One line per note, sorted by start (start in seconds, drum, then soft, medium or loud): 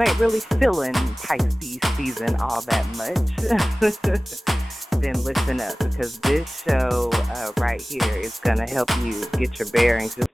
0.07 kick loud
0.07 clap loud
0.07 closed hi-hat loud
0.07 shaker medium
0.18 closed hi-hat soft
0.18 shaker soft
0.29 open hi-hat loud
0.40 closed hi-hat soft
0.40 shaker medium
0.51 kick loud
0.51 cross-stick medium
0.51 closed hi-hat loud
0.51 shaker medium
0.62 closed hi-hat soft
0.62 shaker soft
0.73 open hi-hat loud
0.84 closed hi-hat soft
0.84 shaker medium
0.95 kick loud
0.95 clap loud
0.95 closed hi-hat medium
0.95 shaker medium
1.06 closed hi-hat soft
1.06 shaker soft
1.17 open hi-hat loud
1.28 closed hi-hat soft
1.28 shaker medium
1.39 kick loud
1.39 closed hi-hat loud
1.39 shaker medium
1.51 closed hi-hat soft
1.51 shaker soft
1.61 open hi-hat loud
1.73 closed hi-hat soft
1.73 shaker medium
1.84 kick loud
1.84 clap loud
1.84 closed hi-hat loud
1.84 shaker medium
1.95 closed hi-hat soft
1.95 shaker soft
2.06 open hi-hat loud
2.17 cross-stick medium
2.17 closed hi-hat soft
2.17 shaker medium
2.28 kick loud
2.28 cross-stick medium
2.28 closed hi-hat medium
2.28 shaker medium
2.39 closed hi-hat soft
2.39 shaker soft
2.50 open hi-hat loud
2.61 closed hi-hat soft
2.61 shaker medium
2.72 kick loud
2.72 clap loud
2.72 closed hi-hat medium
2.72 shaker medium
2.83 closed hi-hat soft
2.83 shaker soft
2.94 open hi-hat loud
3.05 closed hi-hat soft
3.05 shaker medium
3.16 kick loud
3.16 closed hi-hat medium
3.16 shaker medium
3.27 closed hi-hat soft
3.27 shaker soft
3.38 kick medium
3.38 open hi-hat loud
3.49 closed hi-hat soft
3.49 shaker medium
3.60 kick loud
3.60 clap loud
3.60 closed hi-hat loud
3.60 shaker medium
3.71 closed hi-hat soft
3.71 shaker soft
3.82 open hi-hat loud
3.93 closed hi-hat soft
3.93 shaker medium
4.04 kick loud
4.04 cross-stick medium
4.04 closed hi-hat medium
4.04 shaker medium
4.15 closed hi-hat soft
4.15 shaker soft
4.26 open hi-hat loud
4.37 closed hi-hat soft
4.37 shaker medium
4.48 kick loud
4.48 clap loud
4.48 closed hi-hat medium
4.48 shaker medium
4.59 closed hi-hat soft
4.59 shaker soft
4.70 open hi-hat loud
4.81 closed hi-hat soft
4.81 shaker medium
4.92 kick loud
4.92 closed hi-hat medium
4.92 shaker medium
5.03 closed hi-hat soft
5.03 shaker soft
5.14 kick medium
5.14 open hi-hat loud
5.25 closed hi-hat soft
5.25 shaker medium
5.36 kick loud
5.36 clap loud
5.36 open hi-hat medium
5.36 shaker medium
5.47 closed hi-hat soft
5.47 shaker soft
5.58 open hi-hat loud
5.70 cross-stick medium
5.70 closed hi-hat soft
5.70 shaker medium
5.81 kick loud
5.81 cross-stick medium
5.81 closed hi-hat medium
5.81 shaker medium
5.92 closed hi-hat soft
5.92 shaker soft
6.03 open hi-hat loud
6.14 closed hi-hat soft
6.14 shaker medium
6.25 kick loud
6.25 clap loud
6.25 closed hi-hat medium
6.25 shaker medium
6.36 closed hi-hat soft
6.36 shaker soft
6.47 open hi-hat loud
6.58 closed hi-hat soft
6.58 shaker medium
6.69 kick loud
6.69 closed hi-hat medium
6.69 shaker medium
6.80 closed hi-hat soft
6.80 shaker soft
6.91 kick medium
6.91 open hi-hat loud
7.02 closed hi-hat soft
7.02 shaker medium
7.13 kick loud
7.13 clap loud
7.13 closed hi-hat loud
7.13 shaker medium
7.24 closed hi-hat soft
7.24 shaker soft
7.35 open hi-hat loud
7.46 closed hi-hat soft
7.46 shaker medium
7.57 kick loud
7.57 cross-stick medium
7.57 closed hi-hat medium
7.57 shaker medium
7.68 closed hi-hat soft
7.68 shaker soft
7.79 open hi-hat loud
7.90 closed hi-hat soft
7.90 shaker medium
8.01 kick loud
8.01 clap loud
8.01 closed hi-hat medium
8.01 shaker medium
8.12 closed hi-hat soft
8.12 shaker soft
8.23 open hi-hat loud
8.34 closed hi-hat soft
8.34 shaker medium
8.45 kick loud
8.45 closed hi-hat loud
8.45 shaker medium
8.56 closed hi-hat soft
8.56 shaker soft
8.67 open hi-hat loud
8.78 closed hi-hat soft
8.78 shaker medium
8.89 kick loud
8.89 clap loud
8.89 closed hi-hat loud
8.89 shaker medium
9.00 closed hi-hat soft
9.00 shaker soft
9.11 open hi-hat loud
9.23 cross-stick medium
9.23 closed hi-hat soft
9.23 shaker medium
9.34 kick loud
9.34 cross-stick medium
9.34 closed hi-hat medium
9.34 shaker medium
9.45 closed hi-hat soft
9.45 shaker soft
9.56 open hi-hat loud
9.67 closed hi-hat soft
9.67 shaker medium
9.78 kick loud
9.78 clap loud
9.78 closed hi-hat loud
9.78 shaker medium
9.89 closed hi-hat soft
9.89 shaker soft
10.00 open hi-hat loud
10.11 closed hi-hat soft
10.11 shaker medium
10.22 kick loud
10.22 closed hi-hat loud
10.22 shaker medium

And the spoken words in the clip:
ain't really feeling Pisces season all that much, then listen up because this show uh, right here is going to help you get your bearings just